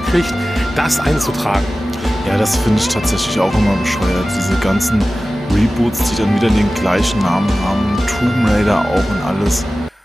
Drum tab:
HH |o-o-o-o-|o-o-o-o-|o-o-o-o-|o-o-o-o-|
SD |o-o-o-o-|o-o-o-o-|o-o-o-o-|o-o-o-o-|
BD |o-o-o-o-|o-o-o-o-|o-o-o-o-|o-o-o-o-|

HH |o-o-o-o-|
SD |o-o-o-o-|
BD |o-o-o-o-|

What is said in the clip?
kriegt, das einzutragen. Ja, das finde ich tatsächlich auch immer bescheuert. Diese ganzen Reboots, die dann wieder den gleichen Namen haben, Tomb Raider auch und alles.